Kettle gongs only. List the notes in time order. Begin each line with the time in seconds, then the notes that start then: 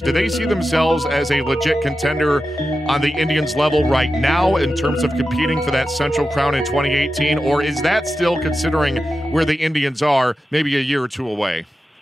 Already playing: D#2 D#4
0.90 E4
1.46 A#4
2.03 E4
2.60 D#3
3.17 E4
3.73 D#4
3.78 D#2
5.45 E4
6.02 A#4
6.61 E4
7.19 D#3
7.78 E4
8.37 D#4
8.42 D#2
8.97 E4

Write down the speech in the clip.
Do they see themselves as a legit contender on the Indians level right now in terms of competing for that Central Crown in 2018? Or is that still considering where the Indians are maybe a year or two away?